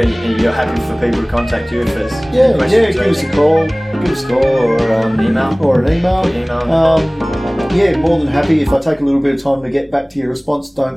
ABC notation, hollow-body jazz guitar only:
X:1
M:4/4
L:1/8
Q:"Swing" 1/4=164
K:Bbmix
V:1 name="Hollow-body jazz guitar"
z3 [F,=A,EG]3 z2 | z3 [E,_DFG]3 [E,DFG] z | z4 z [A,CD] z2 | z4 z [F,=A,EG] z2 |
z4 z c B =A | A G F E D F z2 |]